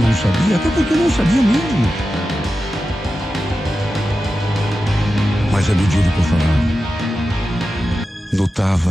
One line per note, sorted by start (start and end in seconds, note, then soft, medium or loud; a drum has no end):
0.03 0.14 D#2 loud
0.03 0.47 D#3 loud
0.03 0.48 A#3 medium
0.03 0.47 D#4 loud
0.03 kick loud
0.03 crash medium
0.20 0.29 D#2 medium
0.20 crash medium
0.34 0.44 D#2 loud
0.34 snare loud
0.34 crash medium
0.48 0.60 D#3 medium
0.48 1.07 D#3 medium
0.48 1.09 A#3 medium
0.48 1.08 D#4 medium
0.48 crash medium
0.64 0.74 D#2 loud
0.64 kick loud
0.64 crash medium
0.78 0.89 G2 loud
0.78 0.92 D#3 medium
0.78 0.94 A#3 medium
0.78 0.93 D#4 medium
0.78 kick medium
0.78 crash medium
0.93 1.05 G#1 loud
0.93 1.08 D#3 medium
0.93 1.09 A#3 medium
0.93 1.09 D#4 medium
0.93 snare loud
0.93 crash medium
1.08 1.20 A#1 medium
1.08 1.52 A#2 loud
1.08 1.54 F3 loud
1.08 1.54 A#3 loud
1.08 kick loud
1.08 crash medium
1.25 1.35 A#1 medium
1.25 crash loud
1.40 1.50 A#1 medium
1.40 crash medium
1.54 1.64 A#1 medium
1.54 1.83 A#2 medium
1.54 1.84 F3 medium
1.54 1.85 A#3 medium
1.54 snare loud
1.54 crash medium
1.70 1.80 A#1 medium
1.70 crash medium
1.83 1.95 G1 medium
1.83 2.28 G2 loud
1.83 2.29 D3 loud
1.83 2.28 G3 loud
1.83 kick loud
1.83 crash loud
1.99 2.10 G1 medium
1.99 kick medium
1.99 crash medium
2.14 2.25 F2 loud
2.14 snare medium
2.29 2.40 D2 medium
2.29 2.43 G2 medium
2.29 2.43 D3 medium
2.29 2.43 G3 medium
2.29 snare loud
2.44 2.56 G1 medium
2.44 2.61 G2 medium
2.44 2.60 D3 loud
2.44 2.60 G3 loud
2.44 kick loud
2.44 open hi-hat medium
2.44 crash loud
2.60 2.71 G1 medium
2.60 2.74 G2 medium
2.60 2.74 D3 medium
2.60 2.76 G3 medium
2.60 open hi-hat medium
2.73 2.86 G1 medium
2.73 2.90 G2 loud
2.73 2.89 D3 loud
2.73 2.89 G3 loud
2.73 snare loud
2.73 open hi-hat medium
2.88 3.01 G1 medium
2.88 3.04 G2 medium
2.88 3.04 D3 medium
2.88 3.05 G3 medium
2.88 kick medium
2.88 open hi-hat medium
3.05 3.16 G1 medium
3.05 3.19 G2 medium
3.05 3.19 D3 loud
3.05 3.19 G3 loud
3.05 kick medium
3.05 open hi-hat medium
3.19 3.32 G1 medium
3.19 3.34 G2 medium
3.19 3.34 D3 medium
3.19 3.35 G3 medium
3.19 open hi-hat medium
3.35 3.47 G1 medium
3.35 3.49 G2 medium
3.35 3.49 D3 loud
3.35 3.49 G3 loud
3.35 snare loud
3.35 open hi-hat medium
3.50 3.61 G1 medium
3.50 3.64 G2 medium
3.50 3.64 D3 medium
3.50 3.65 G3 loud
3.50 kick medium
3.50 open hi-hat medium
3.65 3.77 G1 medium
3.65 3.80 G2 medium
3.65 3.79 D3 loud
3.65 3.78 G3 loud
3.65 kick loud
3.65 open hi-hat medium
3.80 3.92 G1 medium
3.80 3.94 G2 medium
3.80 3.94 D3 medium
3.80 3.95 G3 loud
3.80 open hi-hat medium
3.95 4.07 G1 medium
3.95 4.10 G2 medium
3.95 4.10 D3 medium
3.95 4.09 G3 loud
3.95 snare loud
3.95 open hi-hat medium
4.10 4.22 G1 medium
4.10 4.23 G2 medium
4.10 4.24 D3 medium
4.10 4.25 G3 medium
4.10 kick medium
4.10 open hi-hat medium
4.24 4.37 G1 medium
4.24 4.40 G2 loud
4.24 4.40 D3 loud
4.24 4.39 G3 medium
4.24 kick medium
4.24 open hi-hat medium
4.40 4.53 G1 medium
4.40 4.55 G2 medium
4.40 4.55 D3 medium
4.40 4.56 G3 medium
4.40 open hi-hat medium
4.56 4.68 G1 medium
4.56 4.71 G2 medium
4.56 4.70 D3 medium
4.56 4.69 G3 loud
4.56 snare medium
4.56 open hi-hat medium
4.70 4.83 G1 medium
4.70 4.86 G2 medium
4.70 4.86 D3 medium
4.70 4.85 G3 medium
4.70 snare medium
4.70 open hi-hat medium
4.86 4.98 C2 medium
4.86 5.00 C3 medium
4.86 5.01 G3 medium
4.86 5.01 C4 medium
4.86 kick loud
4.86 open hi-hat soft
4.86 crash loud
5.01 5.13 C2 medium
5.01 5.14 C3 medium
5.01 5.15 G3 medium
5.01 5.18 C4 medium
5.15 5.28 C2 medium
5.15 5.31 C3 medium
5.15 5.31 G3 medium
5.15 5.31 C4 medium
5.15 snare loud
5.15 open hi-hat soft
5.31 5.43 C2 medium
5.31 5.46 C3 medium
5.31 5.46 G3 medium
5.31 5.47 C4 medium
5.31 kick medium
5.41 kick medium
5.47 5.59 G2 medium
5.47 5.61 C3 medium
5.47 5.61 G3 medium
5.47 5.62 C4 medium
5.47 kick medium
5.47 open hi-hat soft
5.62 5.74 C2 medium
5.62 5.75 C3 medium
5.62 5.76 G3 medium
5.62 5.77 C4 medium
5.62 kick medium
5.76 5.89 D2 medium
5.76 5.91 C3 medium
5.76 5.92 G3 medium
5.76 5.93 C4 medium
5.76 snare loud
5.76 open hi-hat soft
5.92 6.05 D#2 medium
5.92 6.06 D#3 medium
5.92 6.07 A#3 medium
5.92 6.08 D#4 loud
5.92 kick loud
6.07 6.19 D#2 medium
6.07 6.21 D#3 medium
6.07 6.21 A#3 medium
6.07 6.23 D#4 medium
6.07 open hi-hat medium
6.22 6.35 D#2 medium
6.22 6.37 D#3 medium
6.22 6.37 A#3 medium
6.22 6.36 D#4 medium
6.38 6.50 D#2 medium
6.38 6.51 D#3 medium
6.38 6.52 A#3 medium
6.38 6.54 D#4 medium
6.38 snare loud
6.38 open hi-hat soft
6.52 6.65 D#2 medium
6.52 6.66 D#3 medium
6.52 6.67 A#3 medium
6.52 6.67 D#4 medium
6.52 kick medium
6.62 kick medium
6.67 6.81 A#2 medium
6.67 6.81 D#3 medium
6.67 6.82 A#3 medium
6.67 6.84 D#4 medium
6.67 kick medium
6.67 open hi-hat soft
6.83 6.96 D#2 medium
6.83 6.98 D#3 medium
6.83 6.98 A#3 medium
6.83 6.99 D#4 medium
6.83 kick medium
6.99 7.11 A#2 medium
6.99 7.14 D#3 medium
6.99 7.14 A#3 medium
6.99 7.16 D#4 medium
6.99 snare loud
6.99 open hi-hat medium
7.15 7.31 D#2 medium
7.15 7.29 D#3 medium
7.15 7.29 A#3 medium
7.15 7.30 D#4 medium
7.30 7.41 A#1 medium
7.30 7.45 A#2 medium
7.30 7.45 F3 medium
7.30 7.45 A#3 medium
7.30 kick loud
7.30 open hi-hat medium
7.46 7.57 A#1 medium
7.46 7.59 A#2 medium
7.46 7.59 F3 medium
7.46 7.60 A#3 medium
7.60 7.73 A#1 medium
7.60 7.75 A#2 medium
7.60 7.75 F3 medium
7.60 7.75 A#3 loud
7.60 snare loud
7.60 open hi-hat medium
7.75 7.87 A#1 medium
7.75 7.90 A#2 medium
7.75 7.90 F3 medium
7.75 7.90 A#3 medium
7.75 kick medium
7.84 kick medium
7.91 8.03 F2 medium
7.91 8.04 A#2 medium
7.91 8.04 F3 medium
7.91 8.04 A#3 medium
7.91 kick medium
7.91 open hi-hat soft